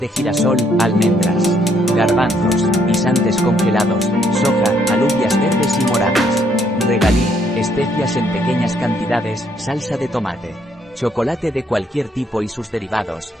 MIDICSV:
0, 0, Header, 1, 4, 480
1, 0, Start_track
1, 0, Key_signature, -1, "minor"
1, 0, Tempo, 428571
1, 180, Time_signature, 4, 2, 24, 8
1, 14693, End_track
2, 0, Start_track
2, 0, Title_t, "Harp"
2, 0, Program_c, 0, 46
2, 186, Note_on_c, 0, 62, 80
2, 194, Note_on_c, 0, 50, 71
2, 421, Note_on_c, 0, 69, 83
2, 430, Note_on_c, 0, 57, 63
2, 788, Note_on_c, 0, 65, 82
2, 798, Note_on_c, 0, 53, 58
2, 1026, Note_on_c, 0, 67, 69
2, 1034, Note_on_c, 0, 55, 57
2, 1136, Note_off_c, 0, 53, 0
2, 1136, Note_off_c, 0, 65, 0
2, 1140, Note_on_c, 0, 65, 74
2, 1150, Note_on_c, 0, 53, 63
2, 1507, Note_off_c, 0, 55, 0
2, 1507, Note_off_c, 0, 67, 0
2, 1511, Note_on_c, 0, 67, 80
2, 1520, Note_on_c, 0, 55, 56
2, 1614, Note_off_c, 0, 53, 0
2, 1614, Note_off_c, 0, 65, 0
2, 1618, Note_on_c, 0, 65, 83
2, 1627, Note_on_c, 0, 53, 66
2, 2091, Note_off_c, 0, 62, 0
2, 2092, Note_off_c, 0, 50, 0
2, 2096, Note_on_c, 0, 62, 90
2, 2106, Note_on_c, 0, 50, 71
2, 2156, Note_off_c, 0, 53, 0
2, 2157, Note_off_c, 0, 55, 0
2, 2335, Note_off_c, 0, 65, 0
2, 2339, Note_on_c, 0, 65, 81
2, 2349, Note_on_c, 0, 53, 59
2, 2701, Note_off_c, 0, 69, 0
2, 2706, Note_on_c, 0, 69, 77
2, 2710, Note_off_c, 0, 57, 0
2, 2715, Note_on_c, 0, 57, 58
2, 2947, Note_off_c, 0, 67, 0
2, 2952, Note_on_c, 0, 67, 65
2, 2961, Note_on_c, 0, 55, 60
2, 3060, Note_off_c, 0, 53, 0
2, 3061, Note_off_c, 0, 65, 0
2, 3065, Note_on_c, 0, 65, 90
2, 3074, Note_on_c, 0, 53, 68
2, 3427, Note_off_c, 0, 55, 0
2, 3427, Note_off_c, 0, 67, 0
2, 3432, Note_on_c, 0, 67, 72
2, 3440, Note_on_c, 0, 55, 52
2, 3536, Note_off_c, 0, 69, 0
2, 3540, Note_on_c, 0, 69, 79
2, 3544, Note_off_c, 0, 57, 0
2, 3549, Note_on_c, 0, 57, 60
2, 3776, Note_off_c, 0, 65, 0
2, 3777, Note_off_c, 0, 53, 0
2, 3780, Note_on_c, 0, 65, 72
2, 3790, Note_on_c, 0, 53, 63
2, 4018, Note_off_c, 0, 55, 0
2, 4018, Note_off_c, 0, 67, 0
2, 4023, Note_on_c, 0, 67, 84
2, 4032, Note_on_c, 0, 55, 62
2, 4077, Note_off_c, 0, 50, 0
2, 4077, Note_off_c, 0, 53, 0
2, 4260, Note_on_c, 0, 74, 78
2, 4264, Note_off_c, 0, 62, 0
2, 4269, Note_on_c, 0, 62, 59
2, 4625, Note_on_c, 0, 70, 73
2, 4634, Note_on_c, 0, 58, 55
2, 4692, Note_off_c, 0, 57, 0
2, 4692, Note_off_c, 0, 69, 0
2, 4870, Note_on_c, 0, 72, 75
2, 4879, Note_on_c, 0, 60, 57
2, 4977, Note_off_c, 0, 70, 0
2, 4982, Note_on_c, 0, 70, 83
2, 4986, Note_off_c, 0, 58, 0
2, 4991, Note_on_c, 0, 58, 63
2, 5344, Note_off_c, 0, 72, 0
2, 5348, Note_on_c, 0, 72, 73
2, 5352, Note_off_c, 0, 60, 0
2, 5356, Note_on_c, 0, 60, 58
2, 5457, Note_off_c, 0, 70, 0
2, 5462, Note_on_c, 0, 70, 87
2, 5466, Note_off_c, 0, 58, 0
2, 5470, Note_on_c, 0, 58, 68
2, 5939, Note_off_c, 0, 55, 0
2, 5939, Note_off_c, 0, 67, 0
2, 5943, Note_on_c, 0, 67, 87
2, 5953, Note_on_c, 0, 55, 72
2, 6176, Note_off_c, 0, 70, 0
2, 6181, Note_on_c, 0, 70, 74
2, 6184, Note_off_c, 0, 58, 0
2, 6189, Note_on_c, 0, 58, 60
2, 6328, Note_off_c, 0, 74, 0
2, 6550, Note_on_c, 0, 74, 73
2, 6555, Note_off_c, 0, 62, 0
2, 6560, Note_on_c, 0, 62, 59
2, 6606, Note_off_c, 0, 65, 0
2, 6783, Note_off_c, 0, 72, 0
2, 6787, Note_on_c, 0, 72, 78
2, 6792, Note_off_c, 0, 60, 0
2, 6797, Note_on_c, 0, 60, 63
2, 6898, Note_off_c, 0, 70, 0
2, 6902, Note_on_c, 0, 70, 78
2, 6907, Note_off_c, 0, 58, 0
2, 6911, Note_on_c, 0, 58, 66
2, 7274, Note_on_c, 0, 69, 69
2, 7283, Note_on_c, 0, 57, 50
2, 7341, Note_off_c, 0, 58, 0
2, 7341, Note_off_c, 0, 70, 0
2, 7614, Note_off_c, 0, 55, 0
2, 7614, Note_off_c, 0, 67, 0
2, 7618, Note_on_c, 0, 67, 81
2, 7627, Note_on_c, 0, 55, 64
2, 7860, Note_on_c, 0, 53, 82
2, 7917, Note_off_c, 0, 55, 0
2, 8618, Note_off_c, 0, 74, 0
2, 9004, Note_off_c, 0, 72, 0
2, 9695, Note_off_c, 0, 62, 0
2, 9734, Note_off_c, 0, 69, 0
2, 10157, Note_off_c, 0, 60, 0
2, 10254, Note_off_c, 0, 67, 0
2, 11011, Note_off_c, 0, 57, 0
2, 12143, Note_off_c, 0, 53, 0
2, 14693, End_track
3, 0, Start_track
3, 0, Title_t, "String section"
3, 0, Program_c, 1, 48
3, 183, Note_on_c, 1, 53, 76
3, 183, Note_on_c, 1, 62, 86
3, 184, Note_on_c, 1, 45, 81
3, 3983, Note_off_c, 1, 53, 0
3, 3983, Note_off_c, 1, 62, 0
3, 3984, Note_off_c, 1, 45, 0
3, 4020, Note_on_c, 1, 55, 75
3, 4020, Note_on_c, 1, 62, 91
3, 4021, Note_on_c, 1, 46, 79
3, 7822, Note_off_c, 1, 55, 0
3, 7822, Note_off_c, 1, 62, 0
3, 7823, Note_off_c, 1, 46, 0
3, 7862, Note_on_c, 1, 45, 82
3, 7862, Note_on_c, 1, 62, 92
3, 7863, Note_on_c, 1, 53, 76
3, 12177, Note_off_c, 1, 45, 0
3, 12177, Note_off_c, 1, 62, 0
3, 12178, Note_off_c, 1, 53, 0
3, 14693, End_track
4, 0, Start_track
4, 0, Title_t, "Drums"
4, 182, Note_on_c, 9, 42, 76
4, 294, Note_off_c, 9, 42, 0
4, 416, Note_on_c, 9, 42, 73
4, 528, Note_off_c, 9, 42, 0
4, 657, Note_on_c, 9, 42, 67
4, 769, Note_off_c, 9, 42, 0
4, 898, Note_on_c, 9, 42, 71
4, 1010, Note_off_c, 9, 42, 0
4, 1145, Note_on_c, 9, 42, 77
4, 1257, Note_off_c, 9, 42, 0
4, 1375, Note_on_c, 9, 42, 74
4, 1487, Note_off_c, 9, 42, 0
4, 1617, Note_on_c, 9, 42, 83
4, 1729, Note_off_c, 9, 42, 0
4, 1867, Note_on_c, 9, 42, 81
4, 1979, Note_off_c, 9, 42, 0
4, 2103, Note_on_c, 9, 42, 77
4, 2215, Note_off_c, 9, 42, 0
4, 2335, Note_on_c, 9, 42, 70
4, 2447, Note_off_c, 9, 42, 0
4, 2576, Note_on_c, 9, 42, 70
4, 2688, Note_off_c, 9, 42, 0
4, 2818, Note_on_c, 9, 42, 78
4, 2930, Note_off_c, 9, 42, 0
4, 3065, Note_on_c, 9, 42, 75
4, 3177, Note_off_c, 9, 42, 0
4, 3295, Note_on_c, 9, 42, 80
4, 3407, Note_off_c, 9, 42, 0
4, 3537, Note_on_c, 9, 42, 81
4, 3649, Note_off_c, 9, 42, 0
4, 3787, Note_on_c, 9, 42, 78
4, 3899, Note_off_c, 9, 42, 0
4, 4022, Note_on_c, 9, 42, 77
4, 4134, Note_off_c, 9, 42, 0
4, 4255, Note_on_c, 9, 42, 73
4, 4367, Note_off_c, 9, 42, 0
4, 4497, Note_on_c, 9, 42, 68
4, 4609, Note_off_c, 9, 42, 0
4, 4737, Note_on_c, 9, 42, 71
4, 4849, Note_off_c, 9, 42, 0
4, 4985, Note_on_c, 9, 42, 74
4, 5097, Note_off_c, 9, 42, 0
4, 5215, Note_on_c, 9, 42, 76
4, 5327, Note_off_c, 9, 42, 0
4, 5457, Note_on_c, 9, 42, 81
4, 5569, Note_off_c, 9, 42, 0
4, 5707, Note_on_c, 9, 42, 83
4, 5819, Note_off_c, 9, 42, 0
4, 5942, Note_on_c, 9, 42, 79
4, 6054, Note_off_c, 9, 42, 0
4, 6181, Note_on_c, 9, 42, 44
4, 6293, Note_off_c, 9, 42, 0
4, 6308, Note_on_c, 9, 42, 75
4, 6420, Note_off_c, 9, 42, 0
4, 6421, Note_on_c, 9, 42, 57
4, 6501, Note_off_c, 9, 42, 0
4, 6501, Note_on_c, 9, 42, 60
4, 6580, Note_off_c, 9, 42, 0
4, 6580, Note_on_c, 9, 42, 55
4, 6657, Note_off_c, 9, 42, 0
4, 6657, Note_on_c, 9, 42, 77
4, 6769, Note_off_c, 9, 42, 0
4, 6900, Note_on_c, 9, 38, 107
4, 6905, Note_on_c, 9, 42, 76
4, 6907, Note_on_c, 9, 39, 86
4, 7012, Note_off_c, 9, 38, 0
4, 7017, Note_off_c, 9, 42, 0
4, 7019, Note_off_c, 9, 39, 0
4, 7135, Note_on_c, 9, 42, 81
4, 7247, Note_off_c, 9, 42, 0
4, 7377, Note_on_c, 9, 42, 80
4, 7489, Note_off_c, 9, 42, 0
4, 7628, Note_on_c, 9, 42, 76
4, 7740, Note_off_c, 9, 42, 0
4, 7861, Note_on_c, 9, 36, 100
4, 7862, Note_on_c, 9, 38, 102
4, 7862, Note_on_c, 9, 49, 84
4, 7973, Note_off_c, 9, 36, 0
4, 7974, Note_off_c, 9, 38, 0
4, 7974, Note_off_c, 9, 49, 0
4, 14693, End_track
0, 0, End_of_file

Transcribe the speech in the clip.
de girasol, almendras garbanzos, guisantes congelados, soja, alubias verdes y moradas, regaliz, especias en pequeñas cantidades, salsa de tomate, chocolate de cualquier tipo y sus derivados,